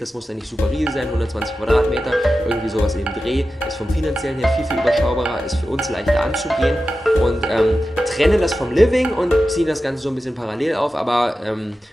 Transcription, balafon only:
0, 0, Header, 1, 2, 480
1, 0, Start_track
1, 0, Tempo, 548446
1, 511, Time_signature, 4, 2, 24, 8
1, 4829, Tempo, 540541
1, 8896, End_track
2, 0, Start_track
2, 0, Title_t, "Balafon"
2, 0, Program_c, 0, 12
2, 1488, Note_on_c, 0, 69, 85
2, 1858, Note_on_c, 0, 71, 89
2, 1869, Note_off_c, 0, 69, 0
2, 1952, Note_off_c, 0, 71, 0
2, 1965, Note_on_c, 0, 74, 85
2, 2311, Note_off_c, 0, 74, 0
2, 3885, Note_on_c, 0, 76, 96
2, 4165, Note_off_c, 0, 76, 0
2, 4180, Note_on_c, 0, 76, 68
2, 4249, Note_off_c, 0, 76, 0
2, 4263, Note_on_c, 0, 74, 84
2, 5318, Note_off_c, 0, 74, 0
2, 5328, Note_on_c, 0, 74, 93
2, 5674, Note_off_c, 0, 74, 0
2, 5703, Note_on_c, 0, 76, 92
2, 5796, Note_off_c, 0, 76, 0
2, 5812, Note_on_c, 0, 71, 87
2, 6193, Note_off_c, 0, 71, 0
2, 6197, Note_on_c, 0, 69, 69
2, 6648, Note_off_c, 0, 69, 0
2, 6659, Note_on_c, 0, 69, 74
2, 7009, Note_on_c, 0, 71, 78
2, 7013, Note_off_c, 0, 69, 0
2, 7238, Note_on_c, 0, 69, 69
2, 7252, Note_off_c, 0, 71, 0
2, 7922, Note_off_c, 0, 69, 0
2, 8197, Note_on_c, 0, 69, 81
2, 8419, Note_off_c, 0, 69, 0
2, 8896, End_track
0, 0, End_of_file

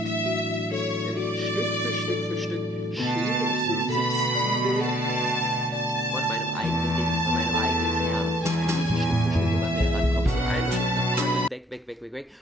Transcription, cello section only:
0, 0, Header, 1, 2, 480
1, 0, Start_track
1, 0, Tempo, 909091
1, 1577, Time_signature, 4, 2, 24, 8
1, 6060, End_track
2, 0, Start_track
2, 0, Title_t, "Cello section"
2, 0, Program_c, 0, 48
2, 1576, Note_on_c, 0, 47, 78
2, 1915, Note_off_c, 0, 47, 0
2, 1937, Note_on_c, 0, 45, 61
2, 2049, Note_off_c, 0, 45, 0
2, 2057, Note_on_c, 0, 47, 86
2, 3236, Note_off_c, 0, 47, 0
2, 3494, Note_on_c, 0, 40, 71
2, 3834, Note_off_c, 0, 40, 0
2, 3857, Note_on_c, 0, 40, 69
2, 3968, Note_off_c, 0, 40, 0
2, 3974, Note_on_c, 0, 40, 78
2, 4434, Note_off_c, 0, 40, 0
2, 4458, Note_on_c, 0, 40, 76
2, 4681, Note_off_c, 0, 40, 0
2, 4694, Note_on_c, 0, 40, 69
2, 5154, Note_off_c, 0, 40, 0
2, 5416, Note_on_c, 0, 47, 71
2, 5755, Note_off_c, 0, 47, 0
2, 5776, Note_on_c, 0, 47, 71
2, 6060, Note_off_c, 0, 47, 0
2, 6060, End_track
0, 0, End_of_file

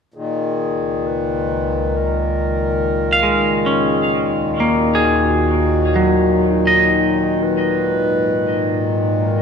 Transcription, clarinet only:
0, 0, Header, 1, 2, 480
1, 0, Start_track
1, 0, Tempo, 909091
1, 68, Time_signature, 4, 2, 24, 8
1, 4971, End_track
2, 0, Start_track
2, 0, Title_t, "Clarinet"
2, 0, Program_c, 0, 71
2, 78, Note_on_c, 0, 68, 86
2, 563, Note_on_c, 0, 71, 89
2, 571, Note_off_c, 0, 68, 0
2, 1035, Note_on_c, 0, 70, 96
2, 1043, Note_off_c, 0, 71, 0
2, 1991, Note_off_c, 0, 70, 0
2, 2000, Note_on_c, 0, 68, 79
2, 2310, Note_off_c, 0, 68, 0
2, 2486, Note_on_c, 0, 66, 94
2, 3434, Note_on_c, 0, 63, 78
2, 3441, Note_off_c, 0, 66, 0
2, 3923, Note_on_c, 0, 71, 97
2, 3931, Note_off_c, 0, 63, 0
2, 4733, Note_off_c, 0, 71, 0
2, 4871, Note_on_c, 0, 70, 89
2, 4971, Note_off_c, 0, 70, 0
2, 4971, End_track
0, 0, End_of_file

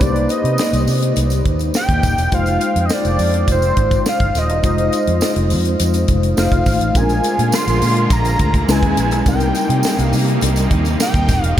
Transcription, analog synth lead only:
0, 0, Header, 1, 2, 480
1, 0, Start_track
1, 0, Tempo, 578035
1, 10, Time_signature, 4, 2, 24, 8
1, 9631, End_track
2, 0, Start_track
2, 0, Title_t, "Analog synth lead"
2, 0, Program_c, 0, 81
2, 11, Note_on_c, 0, 74, 88
2, 249, Note_on_c, 0, 75, 86
2, 261, Note_off_c, 0, 74, 0
2, 969, Note_off_c, 0, 75, 0
2, 1465, Note_on_c, 0, 79, 112
2, 1944, Note_on_c, 0, 77, 104
2, 1956, Note_off_c, 0, 79, 0
2, 2367, Note_on_c, 0, 75, 69
2, 2380, Note_off_c, 0, 77, 0
2, 2432, Note_on_c, 0, 74, 95
2, 2444, Note_off_c, 0, 75, 0
2, 2901, Note_off_c, 0, 74, 0
2, 2921, Note_on_c, 0, 72, 92
2, 3353, Note_off_c, 0, 72, 0
2, 3397, Note_on_c, 0, 77, 96
2, 3638, Note_on_c, 0, 75, 88
2, 3651, Note_off_c, 0, 77, 0
2, 3864, Note_off_c, 0, 75, 0
2, 3871, Note_on_c, 0, 75, 85
2, 4547, Note_off_c, 0, 75, 0
2, 5301, Note_on_c, 0, 77, 87
2, 5785, Note_on_c, 0, 80, 97
2, 5798, Note_off_c, 0, 77, 0
2, 6264, Note_on_c, 0, 84, 108
2, 6276, Note_off_c, 0, 80, 0
2, 6737, Note_off_c, 0, 84, 0
2, 6748, Note_on_c, 0, 82, 106
2, 7232, Note_on_c, 0, 80, 98
2, 7244, Note_off_c, 0, 82, 0
2, 7702, Note_off_c, 0, 80, 0
2, 7709, Note_on_c, 0, 79, 93
2, 8340, Note_off_c, 0, 79, 0
2, 8340, Note_on_c, 0, 77, 93
2, 8628, Note_off_c, 0, 77, 0
2, 9153, Note_on_c, 0, 79, 109
2, 9494, Note_off_c, 0, 79, 0
2, 9494, Note_on_c, 0, 77, 109
2, 9591, Note_off_c, 0, 77, 0
2, 9631, End_track
0, 0, End_of_file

